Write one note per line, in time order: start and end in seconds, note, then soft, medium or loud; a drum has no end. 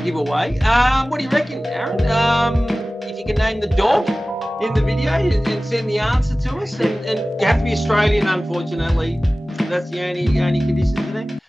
0.00 1.92 B2 medium
0.00 1.94 F#3 medium
0.00 1.96 C#4 medium
0.00 0.95 A#4 medium
0.00 0.96 D#5 medium
0.26 closed hi-hat medium
0.49 0.61 G#1 medium
0.61 0.93 F#1 medium
0.61 kick medium
0.61 closed hi-hat medium
0.96 closed hi-hat medium
1.20 snare soft
1.31 finger snap medium
1.31 snare loud
1.31 closed hi-hat medium
1.52 1.65 A#4 medium
1.52 1.64 D#5 medium
1.65 1.86 B4 medium
1.65 1.85 F5 medium
1.65 closed hi-hat medium
1.86 1.97 A#4 medium
1.86 2.03 D#5 medium
1.86 closed hi-hat soft
1.93 4.68 G3 medium
1.93 4.69 G4 medium
1.98 2.52 G1 medium
1.98 3.68 A#4 medium
1.98 3.69 B4 medium
1.98 kick loud
1.98 closed hi-hat medium
2.04 3.71 D#5 medium
2.04 3.71 F5 medium
2.33 closed hi-hat medium
2.55 kick medium
2.55 closed hi-hat soft
2.68 finger snap medium
2.68 snare medium
2.68 closed hi-hat medium
3.02 closed hi-hat medium
3.26 3.37 F1 medium
3.36 3.69 D#2 medium
3.36 kick medium
3.36 closed hi-hat medium
3.71 3.93 B4 medium
3.71 3.92 F5 medium
3.71 kick medium
3.71 closed hi-hat medium
3.93 4.06 C#5 soft
3.93 4.06 G5 medium
3.93 snare soft
3.93 closed hi-hat soft
4.07 4.27 F5 medium
4.07 4.27 A#5 medium
4.07 finger snap medium
4.07 snare loud
4.07 closed hi-hat medium
4.28 4.41 F5 medium
4.28 4.40 B5 medium
4.41 4.62 G5 medium
4.41 4.62 C#6 medium
4.41 closed hi-hat medium
4.63 4.96 A#5 soft
4.63 4.96 D#6 medium
4.69 7.44 C3 medium
4.69 7.46 G3 medium
4.75 5.28 C2 loud
4.75 7.48 D4 medium
4.75 kick loud
4.75 closed hi-hat medium
4.80 6.81 B4 medium
4.80 6.83 E5 medium
5.09 closed hi-hat medium
5.31 kick medium
5.45 finger snap medium
5.45 snare loud
5.45 closed hi-hat medium
5.78 closed hi-hat medium
6.02 6.13 A1 medium
6.13 6.46 G1 medium
6.13 kick medium
6.13 closed hi-hat medium
6.48 closed hi-hat medium
6.72 snare soft
6.82 7.03 G4 soft
6.82 7.03 C5 medium
6.82 finger snap medium
6.82 snare loud
6.82 closed hi-hat loud
7.05 7.17 A4 medium
7.05 7.17 D5 medium
7.17 7.38 B4 medium
7.17 7.37 E5 medium
7.17 closed hi-hat medium
7.39 7.72 D5 soft
7.39 7.72 G5 medium
7.39 closed hi-hat soft
7.46 10.20 D#3 medium
7.46 10.22 A#3 medium
7.51 8.04 D#2 loud
7.51 10.24 C#4 medium
7.51 kick loud
7.51 closed hi-hat medium
7.57 10.26 G4 medium
7.57 10.28 F5 medium
7.85 closed hi-hat medium
8.07 kick medium
8.21 finger snap medium
8.21 snare loud
8.21 closed hi-hat medium
8.54 closed hi-hat medium
8.78 8.89 C2 medium
8.89 9.22 A#1 medium
8.89 kick medium
8.89 closed hi-hat medium
9.23 kick medium
9.23 closed hi-hat medium
9.48 snare soft
9.58 finger snap medium
9.58 snare loud
9.58 closed hi-hat medium
9.93 closed hi-hat medium
10.14 closed hi-hat soft
10.21 11.39 D3 medium
10.21 11.39 A3 medium
10.26 10.79 D2 loud
10.26 11.39 C4 medium
10.26 kick loud
10.26 closed hi-hat medium
10.32 11.39 F4 medium
10.36 11.39 E5 medium
10.60 closed hi-hat medium
10.82 kick medium
10.96 finger snap medium
10.96 snare loud
10.96 closed hi-hat medium
11.29 closed hi-hat medium